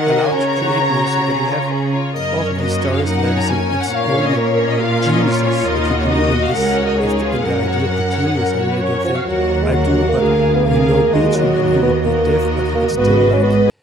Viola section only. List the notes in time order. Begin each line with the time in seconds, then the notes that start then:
Already playing: A#4
0.35 C#5
2.16 A#4
2.61 F#4
3.06 D#4
3.49 C#4
3.92 C#5
4.36 A#4
4.80 F4
6.10 F#4
6.54 A#4
6.98 G#4
7.44 A#4
7.90 A#4
8.24 G#4
8.36 A#4
8.70 B4
8.80 C#5
9.15 F5
9.27 F#4
9.74 F#4
10.20 G#4
10.67 G#4
11.13 F#4
12.05 F#4
12.97 F#4
13.43 F#4
13.66 G#4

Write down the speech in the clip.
allowed to create music, and we have often these stories that is it's only geniuses. If you believe in this, in the idea of the genius, I really don't think I do. But you know, Beethoven, he would be deaf, but he could still like